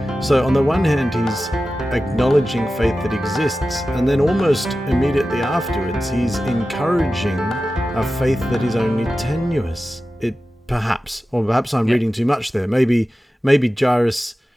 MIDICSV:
0, 0, Header, 1, 4, 480
1, 0, Start_track
1, 0, Key_signature, -1, "major"
1, 0, Tempo, 522648
1, 685, Time_signature, 4, 2, 24, 8
1, 4042, Tempo, 517241
1, 13373, End_track
2, 0, Start_track
2, 0, Title_t, "Kora"
2, 0, Program_c, 0, 46
2, 0, Note_on_c, 0, 48, 87
2, 0, Note_on_c, 0, 67, 71
2, 0, Note_on_c, 0, 69, 55
2, 0, Note_on_c, 0, 72, 69
2, 77, Note_on_c, 0, 60, 80
2, 78, Note_on_c, 0, 65, 68
2, 297, Note_off_c, 0, 67, 0
2, 317, Note_off_c, 0, 60, 0
2, 321, Note_on_c, 0, 60, 62
2, 330, Note_off_c, 0, 72, 0
2, 443, Note_on_c, 0, 55, 84
2, 570, Note_off_c, 0, 69, 0
2, 679, Note_on_c, 0, 53, 78
2, 731, Note_off_c, 0, 48, 0
2, 731, Note_off_c, 0, 55, 0
2, 803, Note_on_c, 0, 74, 62
2, 922, Note_on_c, 0, 67, 67
2, 1045, Note_on_c, 0, 69, 69
2, 1164, Note_on_c, 0, 72, 71
2, 1285, Note_off_c, 0, 69, 0
2, 1289, Note_on_c, 0, 69, 60
2, 1396, Note_off_c, 0, 53, 0
2, 1407, Note_on_c, 0, 53, 83
2, 1469, Note_off_c, 0, 65, 0
2, 1528, Note_on_c, 0, 65, 63
2, 1648, Note_on_c, 0, 48, 89
2, 1693, Note_off_c, 0, 53, 0
2, 1820, Note_off_c, 0, 74, 0
2, 1974, Note_off_c, 0, 60, 0
2, 2004, Note_off_c, 0, 65, 0
2, 2007, Note_on_c, 0, 60, 85
2, 2007, Note_on_c, 0, 65, 69
2, 2219, Note_off_c, 0, 67, 0
2, 2246, Note_off_c, 0, 60, 0
2, 2250, Note_on_c, 0, 60, 63
2, 2255, Note_off_c, 0, 72, 0
2, 2363, Note_on_c, 0, 55, 88
2, 2499, Note_off_c, 0, 69, 0
2, 2604, Note_on_c, 0, 53, 88
2, 2654, Note_off_c, 0, 48, 0
2, 2654, Note_off_c, 0, 55, 0
2, 2729, Note_on_c, 0, 74, 60
2, 2847, Note_on_c, 0, 67, 67
2, 2966, Note_on_c, 0, 69, 79
2, 3082, Note_on_c, 0, 72, 73
2, 3310, Note_off_c, 0, 53, 0
2, 3321, Note_on_c, 0, 53, 79
2, 3398, Note_off_c, 0, 65, 0
2, 3443, Note_on_c, 0, 65, 59
2, 3561, Note_on_c, 0, 48, 88
2, 3611, Note_off_c, 0, 53, 0
2, 3746, Note_off_c, 0, 74, 0
2, 3903, Note_off_c, 0, 60, 0
2, 3918, Note_off_c, 0, 65, 0
2, 3922, Note_on_c, 0, 60, 81
2, 3922, Note_on_c, 0, 65, 76
2, 4145, Note_off_c, 0, 67, 0
2, 4156, Note_off_c, 0, 60, 0
2, 4160, Note_on_c, 0, 60, 66
2, 4174, Note_off_c, 0, 72, 0
2, 4177, Note_off_c, 0, 69, 0
2, 4271, Note_on_c, 0, 55, 93
2, 4516, Note_on_c, 0, 53, 83
2, 4572, Note_off_c, 0, 48, 0
2, 4572, Note_off_c, 0, 55, 0
2, 4635, Note_on_c, 0, 74, 55
2, 4754, Note_on_c, 0, 67, 64
2, 4874, Note_on_c, 0, 69, 79
2, 4994, Note_on_c, 0, 72, 73
2, 5111, Note_off_c, 0, 69, 0
2, 5114, Note_on_c, 0, 69, 58
2, 5221, Note_off_c, 0, 53, 0
2, 5232, Note_on_c, 0, 53, 85
2, 5325, Note_off_c, 0, 65, 0
2, 5351, Note_on_c, 0, 65, 58
2, 5471, Note_on_c, 0, 48, 93
2, 5535, Note_off_c, 0, 53, 0
2, 5663, Note_off_c, 0, 74, 0
2, 5831, Note_off_c, 0, 60, 0
2, 5839, Note_off_c, 0, 65, 0
2, 5840, Note_on_c, 0, 60, 85
2, 5842, Note_on_c, 0, 65, 75
2, 6065, Note_off_c, 0, 67, 0
2, 6079, Note_off_c, 0, 60, 0
2, 6083, Note_on_c, 0, 60, 59
2, 6096, Note_off_c, 0, 72, 0
2, 6199, Note_on_c, 0, 55, 82
2, 6337, Note_off_c, 0, 69, 0
2, 6441, Note_on_c, 0, 53, 77
2, 6495, Note_off_c, 0, 48, 0
2, 6495, Note_off_c, 0, 55, 0
2, 6566, Note_on_c, 0, 74, 59
2, 6687, Note_on_c, 0, 67, 66
2, 6805, Note_on_c, 0, 69, 81
2, 6921, Note_on_c, 0, 72, 62
2, 7037, Note_off_c, 0, 69, 0
2, 7041, Note_on_c, 0, 69, 60
2, 7145, Note_off_c, 0, 53, 0
2, 7156, Note_on_c, 0, 53, 82
2, 7247, Note_off_c, 0, 65, 0
2, 7281, Note_on_c, 0, 65, 57
2, 7402, Note_on_c, 0, 48, 90
2, 7454, Note_off_c, 0, 53, 0
2, 7594, Note_off_c, 0, 74, 0
2, 7754, Note_off_c, 0, 60, 0
2, 7760, Note_off_c, 0, 65, 0
2, 7764, Note_on_c, 0, 60, 77
2, 7764, Note_on_c, 0, 65, 75
2, 7997, Note_off_c, 0, 60, 0
2, 7997, Note_off_c, 0, 67, 0
2, 8000, Note_on_c, 0, 60, 62
2, 8023, Note_off_c, 0, 72, 0
2, 8118, Note_on_c, 0, 55, 87
2, 8264, Note_off_c, 0, 69, 0
2, 8361, Note_on_c, 0, 53, 69
2, 8395, Note_off_c, 0, 65, 0
2, 8399, Note_on_c, 0, 65, 77
2, 8412, Note_off_c, 0, 48, 0
2, 8412, Note_off_c, 0, 55, 0
2, 8433, Note_on_c, 0, 77, 68
2, 9671, Note_off_c, 0, 60, 0
2, 11479, Note_off_c, 0, 53, 0
2, 11517, Note_off_c, 0, 65, 0
2, 11551, Note_off_c, 0, 77, 0
2, 13373, End_track
3, 0, Start_track
3, 0, Title_t, "Fingered electric bass"
3, 0, Program_c, 1, 33
3, 0, Note_on_c, 1, 43, 83
3, 177, Note_off_c, 1, 43, 0
3, 207, Note_on_c, 1, 38, 77
3, 422, Note_off_c, 1, 38, 0
3, 443, Note_on_c, 1, 40, 84
3, 660, Note_off_c, 1, 40, 0
3, 683, Note_on_c, 1, 41, 86
3, 1538, Note_off_c, 1, 41, 0
3, 1648, Note_on_c, 1, 36, 92
3, 1861, Note_off_c, 1, 36, 0
3, 1887, Note_on_c, 1, 43, 92
3, 2526, Note_off_c, 1, 43, 0
3, 2599, Note_on_c, 1, 41, 95
3, 3453, Note_off_c, 1, 41, 0
3, 3560, Note_on_c, 1, 36, 90
3, 3775, Note_off_c, 1, 36, 0
3, 3804, Note_on_c, 1, 43, 95
3, 4444, Note_off_c, 1, 43, 0
3, 4525, Note_on_c, 1, 41, 108
3, 5379, Note_off_c, 1, 41, 0
3, 5488, Note_on_c, 1, 36, 96
3, 5701, Note_off_c, 1, 36, 0
3, 5729, Note_on_c, 1, 43, 96
3, 6367, Note_off_c, 1, 43, 0
3, 6450, Note_on_c, 1, 41, 101
3, 7300, Note_off_c, 1, 41, 0
3, 7405, Note_on_c, 1, 36, 84
3, 7619, Note_off_c, 1, 36, 0
3, 7641, Note_on_c, 1, 43, 86
3, 8281, Note_off_c, 1, 43, 0
3, 8366, Note_on_c, 1, 29, 93
3, 11447, Note_off_c, 1, 29, 0
3, 13373, End_track
4, 0, Start_track
4, 0, Title_t, "Calabash"
4, 680, Note_on_c, 9, 36, 71
4, 771, Note_off_c, 9, 36, 0
4, 1168, Note_on_c, 9, 38, 74
4, 1260, Note_off_c, 9, 38, 0
4, 1399, Note_on_c, 9, 36, 72
4, 1491, Note_off_c, 9, 36, 0
4, 2003, Note_on_c, 9, 36, 57
4, 2095, Note_off_c, 9, 36, 0
4, 2118, Note_on_c, 9, 38, 61
4, 2210, Note_off_c, 9, 38, 0
4, 2597, Note_on_c, 9, 36, 68
4, 2688, Note_off_c, 9, 36, 0
4, 3081, Note_on_c, 9, 38, 73
4, 3173, Note_off_c, 9, 38, 0
4, 3202, Note_on_c, 9, 38, 22
4, 3294, Note_off_c, 9, 38, 0
4, 3317, Note_on_c, 9, 36, 69
4, 3409, Note_off_c, 9, 36, 0
4, 3919, Note_on_c, 9, 36, 53
4, 4011, Note_off_c, 9, 36, 0
4, 4036, Note_on_c, 9, 38, 61
4, 4129, Note_off_c, 9, 38, 0
4, 4524, Note_on_c, 9, 36, 65
4, 4617, Note_off_c, 9, 36, 0
4, 4999, Note_on_c, 9, 38, 69
4, 5092, Note_off_c, 9, 38, 0
4, 5123, Note_on_c, 9, 38, 23
4, 5216, Note_off_c, 9, 38, 0
4, 5243, Note_on_c, 9, 36, 65
4, 5336, Note_off_c, 9, 36, 0
4, 5843, Note_on_c, 9, 36, 54
4, 5935, Note_off_c, 9, 36, 0
4, 5968, Note_on_c, 9, 38, 65
4, 6061, Note_off_c, 9, 38, 0
4, 6452, Note_on_c, 9, 36, 68
4, 6544, Note_off_c, 9, 36, 0
4, 6930, Note_on_c, 9, 38, 69
4, 7022, Note_off_c, 9, 38, 0
4, 7171, Note_on_c, 9, 36, 72
4, 7264, Note_off_c, 9, 36, 0
4, 7290, Note_on_c, 9, 38, 20
4, 7382, Note_off_c, 9, 38, 0
4, 7765, Note_on_c, 9, 36, 59
4, 7858, Note_off_c, 9, 36, 0
4, 7886, Note_on_c, 9, 38, 68
4, 7979, Note_off_c, 9, 38, 0
4, 8366, Note_on_c, 9, 36, 80
4, 8459, Note_off_c, 9, 36, 0
4, 13373, End_track
0, 0, End_of_file